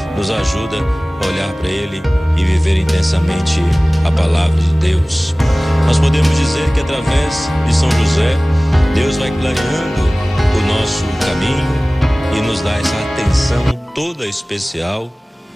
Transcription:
Already playing: C#2 C#3 D#3 E3 C#4 G4 G#4 D#5 E5
0.29 D#5
0.38 E4 C#5, kick, floor tom
0.80 C#4 A#4, kick
1.01 floor tom
1.21 D#4 C5, snare
1.63 C#2
2.04 D#2 D#3 D#4 G4 A#4, kick, floor tom
2.67 D#2, floor tom
2.87 D#4 A#4, snare
3.28 D#2 G3 A#3 D#4 G4, floor tom
3.71 kick, snare
3.93 snare
4.13 high tom
4.34 high tom
4.98 C#2, floor tom
5.20 floor tom
5.39 D#2 D#3 G#3 A#3 C#4 D#4 G#4, kick, floor tom, crash
5.61 tambourine
5.82 tambourine
6.03 floor tom, tambourine
6.22 A#3 C#4 D#4 A#4, snare, tambourine
6.65 C#2, kick, floor tom, tambourine
7.06 A#3 C#4 D#4 G4, kick, floor tom, tambourine
7.48 D#2, tambourine
7.69 floor tom, tambourine
7.89 A#3 C#4 D#4 G#4, snare, tambourine
8.31 D#2, tambourine
8.52 floor tom
8.72 G#1 G#2 G#3 C4 D#4 F#4 G#4, kick, floor tom
8.94 tambourine
9.15 tambourine
9.35 floor tom
9.54 C4 D#4 F#4 A#4, snare, tambourine
9.97 F#1, kick, floor tom, tambourine
10.17 tambourine
10.37 C4 D#4 F#4 G#4, kick, floor tom, tambourine
10.59 tambourine
10.78 G#1, tambourine
10.98 floor tom, tambourine
11.20 F1 C4 D#4 F#4 A#4, snare, tambourine
11.61 C2, tambourine
11.82 floor tom
12.01 C#2 C#3 E3 C#4 D#4 E4 G#4 D#5, kick, floor tom
12.23 tambourine
12.44 tambourine
12.64 floor tom
12.83 C#4 D#4 E4 G#4, snare, tambourine
13.26 C2, kick, floor tom, tambourine
13.46 tambourine
13.66 C#4 D#4 E4 G#4, kick, floor tom, tambourine

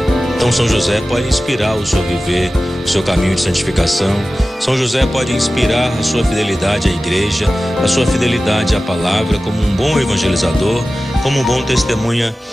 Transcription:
Already playing: G4 C5
0.07 F1 C3 D3 F3 A3 C4 D4 F4 A4 D5, kick, closed hi-hat, shaker
0.23 shaker
0.39 F1, closed hi-hat, shaker
0.54 shaker
0.69 F1 F3 C4 D4 F4 A4 C5 D5, kick, snare, closed hi-hat, shaker
0.84 shaker
1.00 G1, closed hi-hat
1.16 shaker
1.31 F3 C4 D4 F4 A4 D5, kick, closed hi-hat, shaker
1.47 shaker
1.62 F1 C4 D4 A4, closed hi-hat, shaker
1.77 shaker
1.92 G1 F3 C4 D4 F4 A4 C5 F5, kick, snare, closed hi-hat, shaker
2.08 floor tom, shaker
2.23 G1 C4 D4 A4, closed hi-hat, shaker
2.39 floor tom, shaker
2.52 F1 C3 F3 C4 D4 F4 A4 C5, kick, closed hi-hat, shaker
2.69 shaker
2.85 F1, closed hi-hat, shaker
3.01 shaker
3.16 F1 F3 C4 D4 F4 A4 D5, kick, snare, closed hi-hat, shaker
3.32 shaker
3.47 F1, closed hi-hat
3.63 shaker
3.77 F3 C4 D4 F4 A4 F5, kick, closed hi-hat, shaker
3.93 shaker
4.08 F1 C4 D4 A4, closed hi-hat, shaker
4.25 shaker
4.40 kick, crash
5.00 D#2 D#3 F3 G3 A#3 D#4 F4 G4 A#4 G5, kick, crash
5.31 D#2 A#3 D4 F4 G4 D5, closed hi-hat
5.62 D#2 F3 A#3 D#4 F4 G4 D#5, kick, snare, closed hi-hat
5.93 D#2 A#3 F4 G4, closed hi-hat
6.24 D#3 F3 A#3 F4 G4 F5, kick, closed hi-hat
6.54 D#2 A#4 A#5, closed hi-hat
6.85 D#2 F3 A#3 F4 G4, kick, snare, closed hi-hat
7.01 floor tom
7.16 D#2 A#3 F4 G4, closed hi-hat
7.31 floor tom
7.46 F2 F3 A3 C4 F4 G4 A4 G5, kick, closed hi-hat
7.76 F2 G3 A3 C4 F4 G4 C5, closed hi-hat
8.07 F2 A3 C4 F4 G4 C5, kick, snare, closed hi-hat
8.38 F2 C4 F4 G4, closed hi-hat, floor tom
8.69 F3 A3 C4 F4 G4 C5, kick, closed hi-hat
9.00 F2 A4 A5, closed hi-hat
9.31 F2 A3 C4 F4 G4, kick, snare, closed hi-hat
9.47 floor tom
9.62 C2 C3 D#3 G3 A#3 C4 D#4 A#4 A#5, kick, closed hi-hat
9.78 floor tom
9.92 A#3 A#4, closed hi-hat
10.22 C2 A#3 D#4 A#4 D5, closed hi-hat
10.53 C2 D#3 G3 A#3 D#4 D5 D#5, kick, snare, closed hi-hat
10.57 A#4
10.85 C2 A#3 D#4 A#4, closed hi-hat, floor tom
11.14 C3 G3 A#3 D#4 G4 A#4 G5, kick, closed hi-hat
11.44 C2 A#4 A#5, closed hi-hat
11.75 C2 G3 A#3 C5 C6, kick, snare, closed hi-hat
11.80 D#4 A#4
11.93 floor tom

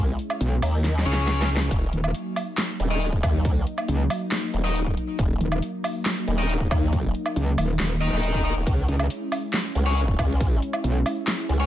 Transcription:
Already playing: C#2 G#3 C#4 E4
0.19 closed hi-hat
0.30 low woodblock
0.41 B1, closed hi-hat
0.62 D#2, open hi-hat, low woodblock
0.84 snare, closed hi-hat
0.99 snare
1.06 C#2 C#4 G#4 C#5, closed hi-hat
1.13 snare
1.28 snare, closed hi-hat
1.42 snare
1.49 closed hi-hat
1.57 snare
1.71 D#1 F#3 A#3 D#4, kick, closed hi-hat
1.93 D#1, closed hi-hat
2.04 low woodblock
2.15 closed hi-hat
2.36 open hi-hat, low woodblock
2.58 snare, clap, closed hi-hat
2.80 D#1, closed hi-hat
2.91 D#4 A#4 D#5
3.02 closed hi-hat
3.13 kick
3.23 D#2, kick, closed hi-hat, low woodblock
3.45 kick, closed hi-hat
3.67 closed hi-hat
3.78 low woodblock
3.88 C#2, closed hi-hat
4.10 open hi-hat, low woodblock
4.32 snare, clap, closed hi-hat
4.54 D#1, closed hi-hat
4.64 D#4 A#4 D#5
4.75 closed hi-hat
4.86 kick
4.97 closed hi-hat
5.19 D#1, kick, closed hi-hat
5.41 D#1, closed hi-hat
5.52 low woodblock
5.62 closed hi-hat
5.84 open hi-hat, low woodblock
6.06 snare, clap, closed hi-hat
6.28 D#1, closed hi-hat
6.38 D#4 A#4 D#5
6.49 closed hi-hat
6.60 kick
6.71 D#2, kick, closed hi-hat, low woodblock
6.93 kick, closed hi-hat
7.15 closed hi-hat
7.26 low woodblock
7.36 C#2, closed hi-hat
7.58 D#1, open hi-hat, low woodblock
7.80 D#1, snare, clap, closed hi-hat
8.01 D#4 A#4 D#5, closed hi-hat
8.13 D#1, snare
8.23 closed hi-hat
8.34 kick
8.45 D#4 A#4 D#5, closed hi-hat
8.56 D#1
8.67 C#2 G#3 C#4 E4, kick, closed hi-hat
8.88 C#2, closed hi-hat
8.99 low woodblock
9.10 closed hi-hat
9.32 open hi-hat, low woodblock
9.54 snare, clap, closed hi-hat
9.75 C#2, closed hi-hat
9.86 C#4 G#4 C#5
9.97 closed hi-hat
10.08 kick
10.19 C#2, kick, closed hi-hat, low woodblock
10.40 kick, closed hi-hat
10.62 closed hi-hat
10.73 low woodblock
10.84 B1, closed hi-hat
11.06 open hi-hat, low woodblock
11.28 snare, clap, closed hi-hat
11.49 C#2, closed hi-hat
11.60 C#4 G#4 C#5

